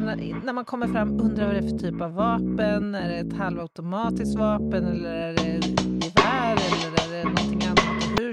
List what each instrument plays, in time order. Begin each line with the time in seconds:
Already playing: sub bass A1
0.82 sub bass B1
0.99 sub bass C#2
1.39 sub bass D2
1.79 sub bass A1
2.19 sub bass B1
2.59 sub bass B1
2.99 sub bass A1
4.03 sub bass B1
4.19 sub bass C#2
4.59 sub bass D2
4.99 sub bass A1
5.37 sub bass B1, kick, closed hi-hat
5.62 closed hi-hat
5.77 sub bass B1, kick, closed hi-hat
6.01 closed hi-hat
6.17 sub bass A1, kick, cross-stick, closed hi-hat
6.57 kick, open hi-hat
6.81 closed hi-hat
6.97 kick, closed hi-hat
7.22 sub bass B1
7.37 sub bass C#2, kick, closed hi-hat
7.61 closed hi-hat
7.77 sub bass D2, kick, cross-stick, closed hi-hat
8.01 closed hi-hat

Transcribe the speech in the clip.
när, när man kommer fram, undrar vad det är för typ av vapen, är det ett halvautomatiskt vapen eller är det gevär eller är det någonting annat och hur